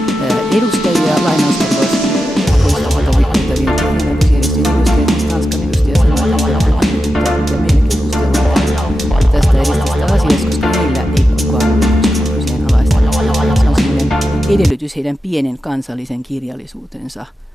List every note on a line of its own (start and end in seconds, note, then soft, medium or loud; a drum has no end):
0.00 2.00 D2 medium
0.00 2.00 D3 medium
0.00 0.21 A3 medium
0.00 2.00 A3 medium
0.00 0.21 A4 medium
0.00 2.00 A4 medium
0.00 riser medium
0.08 snare medium
0.08 closed hi-hat medium
0.30 0.87 A3 medium
0.30 0.87 A4 medium
0.30 snare medium
0.30 closed hi-hat medium
0.52 snare medium
0.52 closed hi-hat medium
0.73 snare medium
0.73 closed hi-hat medium
0.84 snare medium
0.95 1.52 F3 medium
0.95 1.52 F4 loud
0.95 snare medium
0.95 closed hi-hat medium
0.95 shaker medium
1.06 snare medium
1.17 snare loud
1.17 closed hi-hat medium
1.28 snare medium
1.39 snare loud
1.39 closed hi-hat medium
1.39 shaker medium
1.50 snare medium
1.60 1.95 E3 medium
1.60 1.95 E4 medium
1.60 snare loud
1.60 closed hi-hat medium
1.60 swell medium
1.71 snare medium
1.71 shaker medium
1.82 snare loud
1.82 closed hi-hat medium
1.93 snare medium
2.04 snare medium
2.15 snare medium
2.37 snare medium
2.47 3.11 D2 loud
2.47 14.70 D3 medium
2.47 14.70 F3 medium
2.47 5.94 A3 medium
2.47 kick loud
2.47 closed hi-hat medium
2.47 crash loud
2.47 sub drop medium
2.69 closed hi-hat medium
2.69 shaker medium
2.91 closed hi-hat medium
3.13 3.33 D2 loud
3.13 kick medium
3.13 closed hi-hat medium
3.34 3.65 D2 medium
3.34 snare loud
3.34 closed hi-hat medium
3.56 closed hi-hat medium
3.67 4.09 D2 loud
3.67 3.76 A3 medium
3.67 3.76 D4 medium
3.67 3.76 F4 loud
3.78 3.85 A3 loud
3.78 3.85 D4 medium
3.78 3.85 F4 loud
3.78 closed hi-hat medium
4.00 closed hi-hat medium
4.10 4.96 D2 loud
4.21 kick loud
4.21 closed hi-hat medium
4.43 closed hi-hat medium
4.43 shaker medium
4.65 4.76 A3 medium
4.65 4.76 D4 medium
4.65 4.76 F4 medium
4.65 closed hi-hat medium
4.86 4.93 A3 medium
4.86 4.93 D4 medium
4.86 4.93 F4 loud
4.86 snare medium
4.86 closed hi-hat medium
4.86 shaker medium
4.97 5.61 D2 medium
5.08 snare loud
5.08 closed hi-hat medium
5.19 shaker soft
5.30 closed hi-hat medium
5.52 closed hi-hat medium
5.63 5.83 D2 loud
5.73 kick medium
5.73 closed hi-hat medium
5.84 5.93 D2 loud
5.95 6.59 D2 loud
5.95 9.42 G3 medium
5.95 kick loud
5.95 closed hi-hat medium
6.17 closed hi-hat medium
6.17 shaker medium
6.39 closed hi-hat medium
6.60 6.80 D2 loud
6.60 kick medium
6.60 closed hi-hat medium
6.82 7.13 D2 loud
6.82 snare loud
6.82 closed hi-hat medium
7.04 closed hi-hat medium
7.15 7.57 D2 loud
7.15 7.24 A3 medium
7.15 7.24 D4 medium
7.15 7.24 F4 loud
7.26 7.33 A3 loud
7.26 7.33 D4 medium
7.26 7.33 F4 loud
7.26 closed hi-hat medium
7.47 closed hi-hat medium
7.58 8.18 D2 loud
7.69 kick loud
7.69 closed hi-hat medium
7.91 closed hi-hat medium
7.91 shaker medium
8.13 8.24 A3 medium
8.13 8.24 D4 medium
8.13 8.24 F4 medium
8.13 closed hi-hat medium
8.18 8.43 C#2 loud
8.34 8.41 A3 medium
8.34 8.41 D4 medium
8.34 8.41 F4 medium
8.34 snare medium
8.34 closed hi-hat medium
8.34 shaker medium
8.45 8.87 D2 loud
8.56 snare loud
8.56 closed hi-hat medium
8.67 shaker medium
8.78 closed hi-hat medium
8.89 9.09 D2 loud
9.00 closed hi-hat medium
9.10 9.30 F1 medium
9.21 kick medium
9.21 closed hi-hat medium
9.32 9.41 E1 loud
9.43 10.07 D2 loud
9.43 12.90 A3 medium
9.43 kick loud
9.43 closed hi-hat medium
9.65 closed hi-hat medium
9.65 shaker medium
9.87 closed hi-hat medium
10.08 10.28 D2 medium
10.08 kick medium
10.08 closed hi-hat medium
10.30 10.61 D2 loud
10.30 snare loud
10.30 closed hi-hat medium
10.52 closed hi-hat medium
10.63 11.04 D2 loud
10.63 10.72 A3 medium
10.63 10.72 D4 medium
10.63 10.72 F4 loud
10.73 10.80 A3 loud
10.73 10.80 D4 medium
10.73 10.80 F4 loud
10.73 closed hi-hat medium
10.95 closed hi-hat medium
11.06 11.66 D2 loud
11.17 kick loud
11.17 closed hi-hat medium
11.39 closed hi-hat medium
11.39 shaker medium
11.60 11.71 A3 medium
11.60 11.71 D4 medium
11.60 11.71 F4 medium
11.60 closed hi-hat medium
11.66 11.91 C#2 loud
11.82 11.89 A3 medium
11.82 11.89 D4 medium
11.82 11.89 F4 loud
11.82 snare medium
11.82 closed hi-hat medium
11.82 shaker medium
11.93 12.57 D2 loud
12.04 snare loud
12.04 closed hi-hat medium
12.15 shaker medium
12.26 closed hi-hat soft
12.47 closed hi-hat medium
12.58 12.78 D2 loud
12.69 kick medium
12.69 closed hi-hat medium
12.80 12.89 D2 loud
12.91 13.54 D2 loud
12.91 14.70 G3 medium
12.91 kick loud
12.91 closed hi-hat medium
13.13 closed hi-hat medium
13.13 shaker medium
13.34 closed hi-hat medium
13.56 13.76 D2 medium
13.56 kick medium
13.56 closed hi-hat medium
13.78 14.09 D2 loud
13.78 snare loud
13.78 closed hi-hat medium
14.00 closed hi-hat medium
14.10 14.52 D2 loud
14.10 14.20 A3 medium
14.10 14.20 D4 medium
14.10 14.20 F4 loud
14.21 closed hi-hat medium
14.43 closed hi-hat medium
14.54 14.70 D2 loud
14.65 kick loud
14.65 closed hi-hat medium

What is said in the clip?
edustajia, lainauskorvauskoista hoitavien tekijänoikeusjärjestöjen edustajia. Esimerkiksi Tanskan edustaja sanoi, että häntä vähän ihmetyttää, että miten meillä keskustellaan tämän tästä edes tästä asiasta, koska heillä ei kukaan ole koskaan kyseenalaistanut tätä. Että se on semmoinen edellytys heidän pienen kansallisen kirjallisuutensa